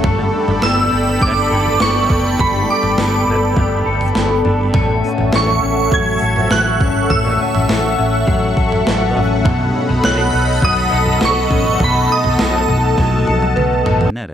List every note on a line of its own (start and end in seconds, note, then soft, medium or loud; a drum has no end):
0.00 0.62 A3 medium
0.00 0.10 C#4 soft
0.00 9.41 A4 medium
0.00 kick loud
0.00 floor tom loud
0.04 0.30 G1 loud
0.04 2.38 G3 medium
0.04 1.50 A4 medium
0.04 4.71 D5 medium
0.04 4.71 G5 medium
0.04 4.71 B5 medium
0.33 0.91 D4 medium
0.48 0.61 G1 medium
0.48 floor tom medium
0.62 0.89 G1 medium
0.62 1.20 B3 medium
0.62 1.24 E6 loud
0.62 snare loud
0.92 1.18 G1 medium
0.92 2.08 D4 medium
1.21 1.47 G1 medium
1.21 1.79 B3 medium
1.21 1.83 D6 medium
1.21 kick medium
1.21 floor tom medium
1.51 1.77 G1 medium
1.51 2.39 A4 medium
1.66 floor tom medium
1.80 2.06 G1 medium
1.80 2.97 B3 medium
1.80 2.42 C#6 medium
1.80 snare loud
2.10 2.36 F#1 medium
2.10 2.67 D4 soft
2.10 kick medium
2.10 floor tom medium
2.39 2.65 G1 medium
2.39 4.74 G3 medium
2.39 3.86 A4 medium
2.39 2.70 B5 medium
2.39 kick loud
2.39 floor tom loud
2.68 3.26 D4 medium
2.68 3.24 D6 medium
2.83 2.96 G1 medium
2.83 floor tom medium
2.97 3.24 G1 loud
2.97 3.56 B3 medium
2.97 snare loud
3.27 3.53 G1 medium
3.27 4.44 D4 soft
3.56 3.83 G1 medium
3.56 4.14 B3 medium
3.56 kick medium
3.56 floor tom medium
3.86 4.12 G1 medium
3.86 4.75 A4 medium
4.01 floor tom medium
4.15 4.41 G1 medium
4.15 4.80 B3 medium
4.15 snare medium
4.45 4.71 G1 medium
4.45 4.80 D4 soft
4.45 floor tom medium
4.74 5.00 A1 loud
4.74 7.09 A2 medium
4.74 6.21 A4 medium
4.74 9.41 E5 medium
4.74 14.10 F#5 medium
4.74 5.63 A5 medium
4.74 9.42 C#6 medium
4.74 kick loud
4.74 floor tom loud
5.04 5.61 C#4 soft
5.18 5.32 A1 medium
5.18 floor tom medium
5.33 5.59 A1 loud
5.33 6.51 A3 medium
5.33 5.95 C#6 medium
5.33 snare medium
5.63 5.89 A1 medium
5.63 6.79 C#4 medium
5.92 6.18 A1 medium
5.92 8.27 F#3 medium
5.92 6.54 G#6 loud
5.92 kick medium
5.92 floor tom medium
6.22 6.48 A1 medium
6.22 7.10 A4 medium
6.36 floor tom medium
6.51 6.77 A1 medium
6.51 7.68 A3 soft
6.51 7.12 F#6 medium
6.51 snare loud
6.80 7.06 G#1 medium
6.80 7.38 C#4 soft
6.80 kick medium
6.80 floor tom medium
7.10 7.36 A1 medium
7.10 9.45 A2 medium
7.10 8.56 A4 medium
7.10 8.24 E6 medium
7.10 kick loud
7.10 floor tom loud
7.40 7.97 C#4 medium
7.55 7.67 A1 medium
7.55 floor tom medium
7.69 7.95 A1 loud
7.69 8.86 A3 medium
7.69 snare loud
7.98 8.24 A1 medium
7.98 9.14 C#4 soft
8.27 8.53 A1 medium
8.27 10.62 F#3 medium
8.27 9.15 F#5 medium
8.27 kick medium
8.27 floor tom medium
8.57 8.83 A1 medium
8.57 9.45 A4 medium
8.57 kick medium
8.72 floor tom medium
8.86 9.13 A1 medium
8.86 9.92 A3 medium
8.86 snare loud
9.16 9.45 A1 medium
9.16 9.51 C#4 soft
9.16 floor tom medium
9.44 9.71 B1 loud
9.44 11.78 B2 medium
9.44 10.91 A4 medium
9.44 14.10 A4 medium
9.44 14.10 D#5 medium
9.44 11.78 B5 medium
9.44 kick loud
9.44 floor tom loud
9.75 9.89 C#4 soft
9.89 10.03 B1 medium
9.89 10.32 D#4 soft
9.89 floor tom medium
10.04 10.30 B1 medium
10.04 11.21 A3 medium
10.04 10.92 C#5 soft
10.04 10.65 F#6 medium
10.04 snare loud
10.33 10.59 B1 medium
10.33 11.50 D#4 medium
10.62 10.88 B1 medium
10.62 12.97 F#3 medium
10.62 11.24 D#6 medium
10.62 kick medium
10.62 floor tom medium
10.92 11.18 B1 medium
10.92 11.80 A4 medium
11.06 floor tom medium
11.21 11.48 B1 medium
11.21 12.38 A3 medium
11.21 snare medium
11.25 11.84 C#6 medium
11.50 11.77 A1 medium
11.50 11.65 C#4 soft
11.50 kick medium
11.50 floor tom medium
11.65 12.08 D#4 soft
11.79 12.06 B1 medium
11.79 14.10 B2 medium
11.79 13.27 A4 medium
11.79 14.10 A5 medium
11.79 kick loud
11.79 floor tom loud
11.84 12.12 B5 medium
12.09 12.68 D#4 medium
12.09 12.66 D#6 medium
12.24 12.38 B1 medium
12.24 floor tom medium
12.38 12.65 B1 medium
12.38 13.56 A3 medium
12.38 13.27 D#5 soft
12.38 snare loud
12.68 12.95 B1 medium
12.68 13.86 D#4 soft
12.68 floor tom medium
12.97 13.24 B1 medium
12.97 14.10 F#3 medium
12.97 kick medium
12.97 snare soft
13.27 13.53 B1 medium
13.27 14.10 A4 medium
13.27 high tom medium
13.42 high tom medium
13.56 13.83 B1 medium
13.56 14.10 A3 medium
13.56 14.10 B4 medium
13.56 mid tom medium
13.86 14.10 A1 medium
13.86 14.10 D#4 soft
13.86 floor tom medium
14.01 floor tom medium